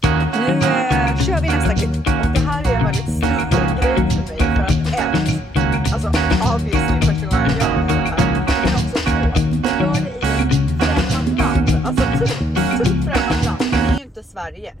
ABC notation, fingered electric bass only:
X:1
M:4/4
L:1/16
Q:"Swing 16ths" 1/4=103
K:Ebm
V:1 name="Fingered electric bass" clef=bass
E,,2 z E,2 z D,,3 E,,3 E,,2 z E,,- | E,, z B,,,2 z E,,2 z D,,2 z E,,2 z E,,2 | E,,2 z E,2 z D,,3 E,,3 E,,2 z E,,- | E,, z B,,,2 z E,,2 z D,,2 z E,,2 z E,,2 |
E,,2 z E,2 z D,,3 E,,3 E,,2 z E,,- | E,, z B,,,2 z E,,2 z D,,2 z E,,2 z E,,2 |]